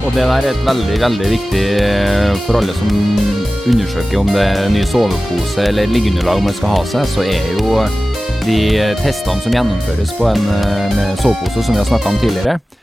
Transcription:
Already playing: picked electric bass A#1, grand piano C4
0.13 lead electric guitar G#4, closed hi-hat
0.26 picked electric bass C2, lead electric guitar A#4
0.40 grand piano D#4, lead electric guitar G#4, closed hi-hat
0.54 picked electric bass A#1
0.68 grand piano F4, lead electric guitar A#4, snare, closed hi-hat
0.82 picked electric bass D#2
0.96 grand piano D#4, lead electric guitar G#4, kick, closed hi-hat
1.11 lead electric guitar D#4
1.23 picked electric bass F1, grand piano F4, lead electric guitar F4, closed hi-hat
1.51 picked electric bass A#1, grand piano D#4, lead electric guitar G4, closed hi-hat
1.79 picked electric bass A#1, grand piano C#4, lead electric guitar F4, kick, closed hi-hat
2.07 closed hi-hat
2.20 picked electric bass D#2, lead electric guitar D#4
2.34 grand piano F4, lead electric guitar F4, closed hi-hat
2.48 picked electric bass A#1
2.62 grand piano C#4, lead electric guitar G4, snare, closed hi-hat
2.75 picked electric bass F2
2.89 grand piano D#4, lead electric guitar G#4, kick, snare, closed hi-hat
3.17 picked electric bass G#1, grand piano C#4, lead electric guitar C5, snare, closed hi-hat
3.32 lead electric guitar A#4
3.45 picked electric bass A#1, grand piano C#4, closed hi-hat
3.72 picked electric bass A#1, grand piano C4, kick, closed hi-hat
4.00 closed hi-hat
4.13 picked electric bass C2
4.28 grand piano D#4, lead electric guitar F5, closed hi-hat
4.42 picked electric bass A#1
4.55 grand piano F4, lead electric guitar D#5, snare, closed hi-hat
4.69 picked electric bass D#2, lead electric guitar C5
4.83 grand piano D#4, lead electric guitar G#4, kick, closed hi-hat
5.11 picked electric bass F1, grand piano F4, lead electric guitar G4, snare, closed hi-hat
5.38 picked electric bass A#1, grand piano D#4, lead electric guitar G#4, closed hi-hat
5.52 lead electric guitar G4
5.65 picked electric bass A#1, grand piano C#4, lead electric guitar F4, kick, closed hi-hat
5.94 lead electric guitar F4, closed hi-hat
6.07 picked electric bass D#2
6.21 lead electric guitar D#4, grand piano F4, kick, closed hi-hat
6.34 picked electric bass A#1
6.48 grand piano C#4, lead electric guitar F4, snare, closed hi-hat
6.62 picked electric bass F2
6.76 grand piano D#4, lead electric guitar G4, kick, closed hi-hat
7.03 picked electric bass G#1, grand piano C#4, snare, closed hi-hat
7.18 lead electric guitar G#4
7.31 picked electric bass A#1, grand piano C#4, lead electric guitar A#4, snare, closed hi-hat
7.59 picked electric bass A#1, grand piano C4, lead electric guitar G#4, kick, closed hi-hat
7.86 closed hi-hat
8.01 picked electric bass C2
8.14 grand piano D#4, lead electric guitar C5, closed hi-hat
8.28 picked electric bass A#1
8.42 grand piano F4, lead electric guitar F5, snare, closed hi-hat
8.56 picked electric bass D#2, lead electric guitar D#5
8.70 grand piano D#4, kick, closed hi-hat
8.97 picked electric bass F1, grand piano F4, closed hi-hat
9.25 picked electric bass A#1, grand piano D#4, closed hi-hat
9.52 picked electric bass A#1, grand piano C#4, kick, closed hi-hat
9.81 closed hi-hat
9.94 picked electric bass D#2
10.08 grand piano F4, closed hi-hat
10.22 picked electric bass A#1
10.36 grand piano C#4, lead electric guitar C#5, snare, closed hi-hat
10.50 picked electric bass F2
10.63 grand piano D#4, lead electric guitar D#5, kick, closed hi-hat
10.77 lead electric guitar F5
10.91 picked electric bass G#1, grand piano C#4, lead electric guitar G5, closed hi-hat
11.04 lead electric guitar G#5
11.19 picked electric bass A#1, grand piano C#4, lead electric guitar G5, closed hi-hat
11.46 picked electric bass A#1, grand piano C4, lead electric guitar F5, kick, closed hi-hat
11.73 lead electric guitar D#5, closed hi-hat
11.87 picked electric bass C2, lead electric guitar C#5
12.01 grand piano D#4, lead electric guitar C5, closed hi-hat
12.15 picked electric bass A#1
12.29 grand piano F4, lead electric guitar A#4, snare, closed hi-hat
12.43 picked electric bass D#2

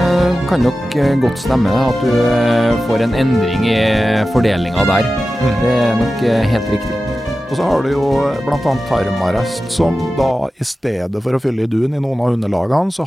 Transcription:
Already playing: french horn section F3 C#4, violin section A#4 A#5, trumpet section C#5, flute A#5
0.16 double bass section C#2, french horn section F3 C#4, viola section C#4 F4, clarinet F4, violin section G#4 G#5, oboe C#5, trumpet section C#5, flute G#5, concert bass drum, snare
0.20 cello section C#3
0.33 violin section F4 F5, flute F5
0.38 double bass section C#2, cello section C#3, viola section C#4 F4, clarinet F4, oboe C#5
0.45 violin section A#4 A#5, flute A#5
0.59 double bass section F1, cello section F2, french horn section F3 D#4, viola section C4 D#4, clarinet D#4, violin section A4 A5, oboe C5, trumpet section C5, flute A5, concert bass drum, snare
0.81 double bass section F1, cello section F2, viola section C4 D#4, clarinet D#4, oboe C5
1.00 double bass section F1, viola section C4 D#4, clarinet D#4, oboe C5, concert bass drum, snare
1.04 cello section F2
1.22 double bass section F1, cello section F2, viola section C4 D#4 A4, clarinet D#4, violin section A4, oboe D5, flute A5
1.26 violin section A4
1.44 double bass section A#1, cello section A#2, french horn section F3 D4, clarinet D4, viola section A#4, violin section A#4, oboe F5, trumpet section F5, flute A#5, concert bass drum, snare, crash
1.65 double bass section A#1, cello section A#2, viola section C5, violin section C5, flute C6, snare
1.87 double bass section A#1, cello section A#2, concert bass drum, snare
2.05 double bass section A#1, cello section A#2, viola section D5, violin section D5, flute D6
2.29 double bass section A#1, cello section A#2, concert bass drum
2.50 snare
2.69 double bass section A#1, cello section A#2, violin section C5, viola section C5, flute C6, concert bass drum, snare
2.89 double bass section A#1, cello section A#2, viola section A#4, violin section A#4, flute A#5
3.11 double bass section F1, cello section F2, french horn section F3 C4, clarinet C4, viola section A4, violin section A4, trumpet section F5, flute A5, concert bass drum
3.32 double bass section F1, cello section F2, snare
3.53 double bass section F1, cello section F2, concert bass drum, snare
3.74 double bass section F1, cello section F2, snare
3.84 snare
3.94 double bass section F1, cello section F2, concert bass drum, snare
4.15 snare
4.26 snare
4.35 double bass section F1, cello section F2, concert bass drum, snare
4.56 double bass section F1, cello section F2, snare
4.67 snare
4.75 double bass section C#2, cello section C#3, french horn section G#3 C#4, clarinet C#4, viola section F5, trumpet section F5, violin section F5, oboe G#5, flute F6, concert bass drum, snare
4.97 double bass section C#2, cello section C#3, viola section D#5, violin section D#5, flute D#6, snare
5.17 double bass section C#2, cello section C#3, french horn section G#3 C#4, viola section C#5, violin section C#5, trumpet section F5, flute C#6, concert bass drum, snare
5.37 double bass section C#2, cello section C#3, viola section C5, violin section C5, flute C6
5.57 double bass section C#2, cello section C#3, french horn section G#3 C#4, viola section C#5, violin section C#5, trumpet section F5, flute C#6, concert bass drum
5.80 snare
6.00 double bass section C#2, cello section C#3, viola section A#4, violin section A#4, flute A#5, concert bass drum, snare
6.13 violin section G#4, viola section G#4, flute G#5
6.22 double bass section C#2, cello section C#3
6.28 viola section A#4, violin section A#4, flute A#5
6.40 double bass section C2, cello section C3, french horn section G#3 C4, clarinet D#4, viola section C5, violin section C5, flute C6, concert bass drum
6.44 violin section C5, trumpet section D#5
6.63 double bass section C2, cello section C3, snare
6.85 double bass section C2, cello section C3, french horn section G#3, concert bass drum, snare
7.06 double bass section C2, cello section C3, french horn section A#3, snare
7.17 snare
7.25 double bass section C2, cello section C3, viola section D5, violin section D5, flute D6, concert bass drum, snare
7.47 french horn section C4, viola section C5, violin section C5, flute C6, snare
7.59 snare
7.67 double bass section C2, cello section C3, viola section A#4, violin section A#4, flute A#5, concert bass drum, snare
7.88 double bass section C2, cello section C3, viola section A4, violin section A4, flute A5, snare
8.01 snare
8.09 double bass section A#1, cello section A#2, french horn section F3 A#3, clarinet F4, violin section A#4, viola section A#4, trumpet section F5, flute A#5, oboe A#5, concert bass drum, snare, crash
8.30 double bass section A#1, cello section A#2, viola section C5, violin section C5, flute C6, snare
8.53 double bass section A#1, cello section A#2, concert bass drum, snare
8.72 double bass section A#1, cello section A#2, viola section D5, violin section D5, flute D6
8.94 double bass section A#1, cello section A#2, concert bass drum
9.15 snare
9.34 double bass section A#1, cello section A#2, viola section C5, violin section C5, flute C6, concert bass drum, snare
9.55 double bass section A#1, cello section A#2, viola section A#4, violin section A#4, flute A#5
9.76 double bass section F1, cello section F2, french horn section F3 C4, viola section A4, violin section A4, trumpet section F5, flute A5, oboe C6, concert bass drum
9.98 double bass section F1, cello section F2, snare
10.18 double bass section F1, cello section F2, concert bass drum, snare

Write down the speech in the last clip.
kan nok eh, godt stemme, at du eh, får en endring i fordelinga der. Mm. Det er nok eh, helt riktig. Og så har du jo bl.a. tarmarest, som da i stedet for å fylle i dun i noen av underlagene, så